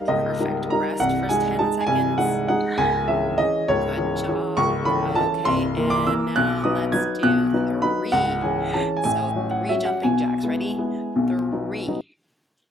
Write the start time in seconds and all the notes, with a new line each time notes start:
0.08 C#1 C#2 D#5
0.40 G3 D#4 A#4
0.70 G3 D#4 A#4 A#5
1.00 C1 C2 F#5
1.29 G#3 D#4 G#4 G#5
1.59 G#3 D#4 G#4 A5
1.81 G#5
1.87 C1 C2 G#5
2.18 G#3 D#4 G#4 F#5
2.48 G#3 D#4 G#4 F#5
2.78 C#1 C#2 G#5
3.08 E3 C#4 G#4 E5
3.38 E3 C#4 G#4 D#5
3.68 C#1 C#2 C#5
3.97 E3 C#4 G#4
4.29 E3 C#4 G#4
4.57 C#1 C#2 C#6
4.85 E3 C#4 A4 B5
5.15 E3 C#4 A4 A5
5.45 C1 C2 C6
5.77 E3 A#3 A#4
5.90 D6
6.07 E3 A#3 A#4 E6
6.36 B1 B2 F#6
6.64 F#3 D#4 B4 D#6
6.92 F#3 D#4 B4 G#6
7.23 B1 B2 F#6
7.53 F#3 D#4 B4
7.82 F#3 D#4 B4 B5
8.12 C#1 C#2 F#5
8.42 E3 C#4 G#4 G#5
8.74 E3 C#4 G#4 A5
8.97 G#5
9.04 A1 A2 G#5
9.35 F#3 C#4 F#4
9.51 F#5
9.69 F#3 C#4 F#4 E5
9.85 F#5
10.03 B1 B2 G#5
10.43 G#3 B3 E4
10.78 G#3 B3 E4
11.16 B1 B2
11.52 F#3 B3 D#4
11.88 F#3 B3 D#4